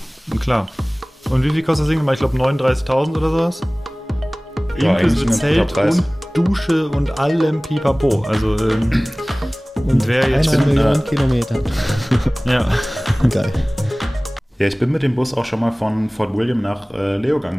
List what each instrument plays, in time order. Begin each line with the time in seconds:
0.32 ambient pad C#4, synth texture G#4, kick, percussion blips
0.55 closed hi-hat, percussion blips
0.67 ambient pad D#5, claves
0.77 ambient pad G#4, kick, percussion blips
1.02 closed hi-hat, percussion blips
1.26 kick, claves, percussion blips
1.50 percussion blips
1.73 kick, percussion blips
1.86 claves
1.92 ambient pad G#5
1.97 closed hi-hat, percussion blips
2.21 kick, percussion blips
2.44 closed hi-hat, claves, percussion blips
2.68 kick, percussion blips
2.91 closed hi-hat, percussion blips
3.04 claves
3.15 kick, percussion blips
3.39 closed hi-hat, percussion blips
3.62 kick, claves, percussion blips
3.86 closed hi-hat, percussion blips
4.10 kick, percussion blips
4.22 synth arpeggio sound D#5, claves
4.33 closed hi-hat, percussion blips
4.57 synth arpeggio sound G#4, kick, percussion blips
4.69 synth arpeggio sound A#4
4.80 closed hi-hat, claves, percussion blips
5.04 kick, percussion blips
5.17 synth arpeggio sound G#4
5.28 closed hi-hat, percussion blips
5.40 synth arpeggio sound D#5, claves
5.51 kick, percussion blips
5.75 synth arpeggio sound G#4, closed hi-hat, percussion blips
5.88 synth arpeggio sound A#4
5.99 kick, claves, percussion blips
6.22 closed hi-hat, percussion blips
6.35 synth arpeggio sound G#4
6.46 kick, percussion blips
6.59 synth arpeggio sound D#5, claves
6.69 closed hi-hat, percussion blips
6.93 synth arpeggio sound G#4, kick, percussion blips
7.06 synth arpeggio sound A#4
7.17 closed hi-hat, claves, percussion blips
7.29 synth arpeggio sound D#5
7.40 synth arpeggio sound B4, percussion blips
7.53 synth arpeggio sound G#4
7.64 closed hi-hat, percussion blips
7.77 synth arpeggio sound A#4, claves
7.87 fm bass G#1, synth texture C#5, kick, mid tom, shaker
8.00 synth arpeggio sound G#4, shaker
8.11 fm bass G#2, closed hi-hat, mid tom, shaker
8.24 synth arpeggio sound D#5, shaker
8.34 fm bass F#1, kick, clap, shaker
8.58 synth arpeggio sound G#4, closed hi-hat, percussion blips, shaker
8.71 synth arpeggio sound A#4, clap, shaker
8.82 kick, claves, shaker
9.06 closed hi-hat, shaker
9.18 synth arpeggio sound G#4, shaker
9.29 kick, clap, shaker
9.42 fm bass G#1, synth arpeggio sound D#5, percussion blips
9.53 closed hi-hat, shaker
9.66 shaker
9.76 fm bass G#1, synth arpeggio sound G#4, kick, mid tom, shaker
9.89 synth arpeggio sound A#4, shaker
10.00 fm bass G#2, closed hi-hat, mid tom, shaker
10.13 claves, shaker
10.24 fm bass F#1, kick, clap, shaker
10.37 synth arpeggio sound G#4
10.47 closed hi-hat, percussion blips, shaker
10.60 synth arpeggio sound D#5, clap, shaker
10.71 kick, shaker
10.95 synth arpeggio sound G#4, closed hi-hat, shaker
11.07 synth arpeggio sound A#4, shaker
11.18 kick, clap, shaker
11.31 percussion blips
11.42 closed hi-hat, claves, percussion blips, shaker
11.54 fm bass G#1, synth arpeggio sound G#4, shaker
11.65 fm bass G#1, kick, mid tom, shaker
11.78 synth arpeggio sound D#5, shaker
11.89 fm bass G#2, closed hi-hat, mid tom, shaker
12.02 shaker
12.13 fm bass F#1, synth arpeggio sound G#4, kick, clap, shaker
12.26 synth arpeggio sound A#4
12.36 closed hi-hat, percussion blips, shaker
12.49 clap, shaker
12.60 kick, shaker
12.73 synth arpeggio sound G#4, claves
12.83 closed hi-hat, shaker
12.96 synth arpeggio sound D#5, shaker
13.07 kick, clap, shaker
13.20 fm bass G#1, percussion blips
13.31 synth arpeggio sound G#4, closed hi-hat, shaker
13.43 synth arpeggio sound A#4, shaker
13.54 fm bass G#1, kick, mid tom, shaker
13.68 shaker
13.78 fm bass G#2, closed hi-hat, mid tom, shaker
13.90 synth arpeggio sound G#4, shaker
14.02 fm bass F#1, kick, clap, claves, shaker
14.15 synth arpeggio sound D#5, shaker
14.25 closed hi-hat, percussion blips, shaker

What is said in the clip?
können? Klar. Und wie viel kostet das Ding? Ich glaube 39.000 oder sowas. Ja, eigentlich Inklusive Zelt und Dusche und allem Pipapo. Also, ähm, Und Wer jetzt einer Million Kilometern. ja. Geil. Ja, ich bin mit dem Bus auch schon mal von Fort William nach äh, Leogang